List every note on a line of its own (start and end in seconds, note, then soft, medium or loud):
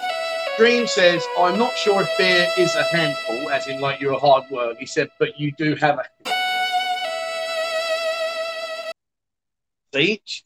0.02 0.10 F#5 medium
0.09 0.48 E5 medium
0.47 1.19 C#5 medium
1.18 1.56 B4 medium
1.54 3.84 E5 medium
6.25 7.05 F#5 medium
7.04 8.84 E5 medium
8.85 8.92 E5 medium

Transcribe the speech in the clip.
Dream says, I'm not sure if beer is a handful, as in like you're a hard work. He said, but you do have a See,